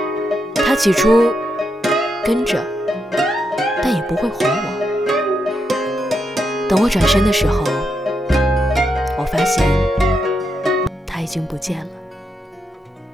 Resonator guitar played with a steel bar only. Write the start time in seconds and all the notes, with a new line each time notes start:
Already playing: F#4 D#5
0.59 G#4 C#5
0.98 F#4 D#5
1.88 G#4 F5
3.17 D#5 A#5
3.58 C5 G#5
4.44 G#4 F5
5.09 G#4 D#5
5.79 C#5
7.03 G#4 D#5
8.32 C5 G#5
8.75 A#4 F#5
9.38 A#4 F#5
9.60 A#4 F5
10.00 F#4 D#5
10.65 F#4 D#5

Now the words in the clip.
他起初跟着，但也不会哄我。等我转身的时候，我发现他已经不见了。